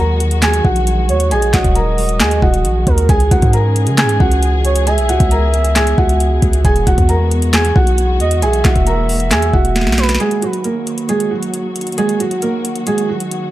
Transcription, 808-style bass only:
0.00 0.61 D#2 loud
0.65 1.11 A#1 loud
1.09 1.33 D#2 loud
1.31 1.52 A#1 loud
1.54 1.64 A#1 loud
1.65 2.22 D#1 loud
2.20 2.41 D#2 loud
2.42 2.66 D#1 loud
2.65 2.86 A#1 loud
2.87 3.08 D#2 loud
3.09 3.30 C#2 loud
3.31 3.42 C#2 loud
3.42 3.88 G#2 loud
3.87 4.05 C#3 loud
4.04 4.19 G#2 loud
4.20 4.99 C#2 loud
4.98 5.11 B1 loud
5.09 5.20 C#2 loud
5.20 5.95 C#2 loud
5.98 6.41 C#2 loud
6.42 6.64 C#2 loud
6.65 6.86 E1 loud
6.87 6.98 E1 loud
6.98 7.73 E2 loud
7.76 8.22 B1 loud
8.20 8.44 E2 loud
8.42 8.63 B1 loud
8.65 8.75 B1 loud
8.76 9.33 E1 loud
9.31 9.52 E2 loud
9.54 9.88 E1 loud
9.87 10.18 B1 loud

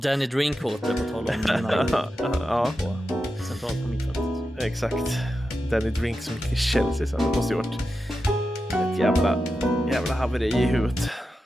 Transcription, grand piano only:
0.82 1.40 B3 medium
0.82 1.40 D#4 medium
0.82 1.40 F#4 soft
0.82 1.40 A#4 medium
1.74 1.87 B3 medium
1.74 1.87 D#4 soft
1.74 1.87 F#4 soft
1.74 1.87 A#4 medium
2.18 2.32 C#4 medium
2.18 2.32 D#4 soft
2.18 2.32 F#4 soft
2.18 2.32 B4 medium
3.09 3.23 C4 soft
3.09 3.23 D#4 soft
3.09 3.23 F#4 soft
3.09 3.23 A4 medium
4.15 4.43 B3 soft
4.15 4.43 D#4 soft
4.15 4.43 E4 soft
4.15 4.43 G#4 soft
4.91 5.05 B3 medium
4.91 5.05 D#4 soft
4.91 5.05 E4 soft
4.91 5.05 G#4 medium
6.73 6.87 A#3 medium
6.73 6.87 C#4 soft
6.73 6.87 E4 soft
6.73 6.87 G4 medium
7.18 7.76 A#3 medium
7.18 7.76 C#4 medium
7.18 7.76 E4 medium
7.18 7.76 G4 medium
8.27 8.69 G#4 medium
8.27 8.68 G#5 medium
8.73 9.00 F#4 medium
8.73 9.03 F#5 medium
9.00 9.58 F#3 medium
9.00 9.58 A#3 medium
9.00 9.58 B3 medium
9.00 9.19 D#4 medium
9.00 9.16 E5 medium
9.04 9.17 E4 medium
9.18 9.61 D#4 medium
9.18 9.59 D#5 medium
9.61 9.88 F#3 soft
9.61 9.89 A#3 soft
9.61 9.89 B3 soft
9.61 9.89 D#4 medium
9.61 10.04 B4 medium
10.53 10.80 F#3 medium
10.53 10.80 A#3 medium
10.53 10.80 B3 soft
10.53 10.80 D#4 medium

